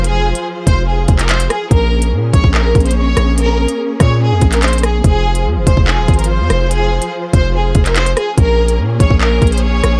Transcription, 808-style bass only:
\new Staff \with { instrumentName = "808-style bass" } { \clef bass \time 4/4 \key f \minor \tempo 4 = 144 f,,8. r8. f,,4 f,,4 r8 | bes,,4 bes,8 bes,,16 bes,,8. bes,,4 bes,,8~ | bes,,8. r8. bes,8. f,16 bes,,4. | f,,4 f,16 f,,16 f,,16 f,,8 ees,,16 aes,,8. f,16 f,,8~ |
f,,8. r8. f,,4 f,,4 r8 | bes,,4 bes,8 bes,,16 bes,,8. bes,,4 bes,,8 | }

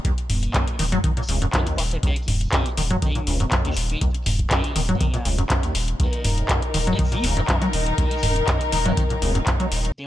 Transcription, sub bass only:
\new Staff \with { instrumentName = "Sub bass" } { \clef bass \time 4/4 \key ees \minor \tempo 4 = 121 r8 ees,,8 r8 ees,,8 r8 ees,,8 r8 ees,,8 | r8 ees,,8 r8 ees,,8 r8 ees,,8 r8 ees,,8 | r8 ees,,8 r8 ees,,8 r8 ees,,8 r8 ees,,8 | r8 ees,,8 r8 ees,,8 r8 ees,,8 r8 ees,,8 |
r8 ees,,8 r8 ees,,8 r8 ees,,8 r8 ees,,8 | }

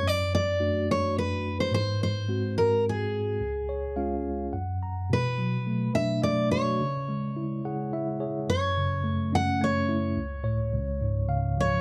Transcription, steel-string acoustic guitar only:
\new Staff \with { instrumentName = "Steel-string acoustic guitar" } { \time 3/4 \key cis \phrygian \tempo 4 = 107 d''8 d''4 cis''8 b'8. bis'16 | bis'8 bis'4 ais'8 gis'4~ | gis'2 r4 | \key b \dorian b'4. e''8 d''8 cis''8~ |
cis''2~ cis''8 r8 | cis''4. fis''8 cis''4~ | cis''2 r8 cis''8 | }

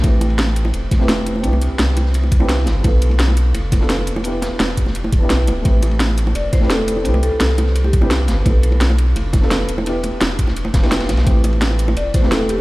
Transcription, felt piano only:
\new Staff \with { instrumentName = "Felt piano" } { \time 4/4 \key a \minor \tempo 4 = 171 <a c' e' g' b'>2~ <a c' e' g' b'>8. <a c' e' g' b'>16 r4 | <c' d' e' g' b'>2~ <c' d' e' g' b'>8. <c' d' e' g' b'>16 r4 | <b d' f' a' b'>2~ <b d' f' a' b'>8. <b d' f' a' b'>16 r4 | <b d' e' g' b'>2~ <b d' e' g' b'>8. <b d' e' g' b'>4~ <b d' e' g' b'>16 |
<a c' e' g' b'>2~ <a c' e' g' b'>8. <a c' e' g' b'>16 r4 | <c' d' e' g' b'>2~ <c' d' e' g' b'>8. <c' d' e' g' b'>16 r4 | <b d' f' a' b'>2~ <b d' f' a' b'>8. <b d' f' a' b'>16 r4 | <b d' e' g' b'>2~ <b d' e' g' b'>8. <b d' e' g' b'>4~ <b d' e' g' b'>16 |
<a c' e' g' b'>2~ <a c' e' g' b'>8. <a c' e' g' b'>16 r4 | }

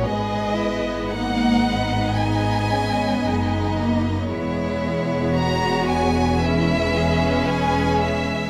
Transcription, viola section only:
\new Staff \with { instrumentName = "Viola section" } { \time 4/4 \key gis \minor \tempo 4 = 56 << { b2 gis4 gis8 ais8 | b2 cis'2 | } \\ { gis4 ais8 b2~ b8 | gis2 gis2 | } >> }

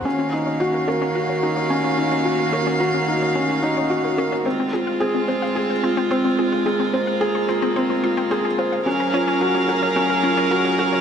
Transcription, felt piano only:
\new Staff \with { instrumentName = "Felt piano" } { \time 4/4 \key ees \dorian \tempo 4 = 109 des'8 ees'8 ges'8 bes'8 ges'8 ees'8 des'8 ees'8 | ges'8 bes'8 ges'8 ees'8 des'8 ees'8 ges'8 bes'8 | c'8 f'8 aes'8 c''8 aes'8 f'8 c'8 f'8 | aes'8 c''8 aes'8 f'8 c'8 f'8 aes'8 c''8 |
des'8 f'8 ges'8 bes'8 des'8 f'8 ges'8 bes'8 | }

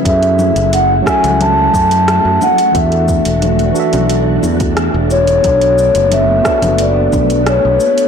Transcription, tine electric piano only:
\new Staff \with { instrumentName = "Tine electric piano" } { \time 4/4 \key b \dorian \tempo 4 = 89 <fis cis' gis' a' e''>4. <fis cis' fis' a' e''>2~ <fis cis' fis' a' e''>8 | <e d' fis' a' e''>4. <e d' fis' a' e''>2~ <e d' fis' a' e''>8 | <b d' fis' a' cis''>4. <b d' fis' a' b'>2~ <b d' fis' a' b'>8 | }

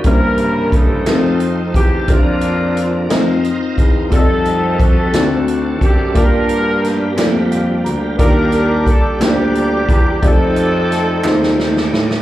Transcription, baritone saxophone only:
\new Staff \with { instrumentName = "Baritone saxophone" } { \clef bass \time 6/8 \key f \mixolydian \tempo 4. = 59 g,4. f,4 e,8 | f,4. f,8 r8 e,8 | f,4. d,4 fis,8 | g,4. f,4 d,8 |
ees,4 r8 d,4 e,8 | f,4. ees,4 a,8 | }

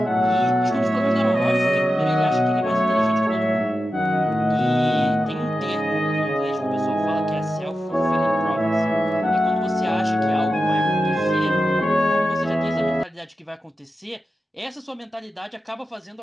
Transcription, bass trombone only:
\new Staff \with { instrumentName = "Bass trombone" } { \clef bass \time 4/4 \key b \dorian \tempo 4 = 92 a,8 b,8 a,8 a,8 b,8 cis8 dis8 b,8 | \key cis \minor fis,8 a,8 a,8 gis,8 fis,8 a,8 b,8 a,8 | gis,4. r8 gis,4. r8 | e,8 gis,8 a,8 gis,8 fis,4 a,4 |
gis,8 fis,8 gis,8 fis,8 e,8 e,4. | }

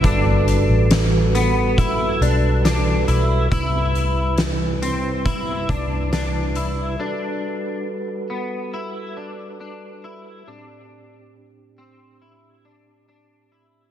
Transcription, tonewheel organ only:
\new Staff \with { instrumentName = "Tonewheel organ" } { \time 4/4 \key g \major \tempo 4 = 69 <g fis' a' b'>1 | <c g e' b'>1 | <fis' a' b'>1 | <a, c' d' g'>1 | }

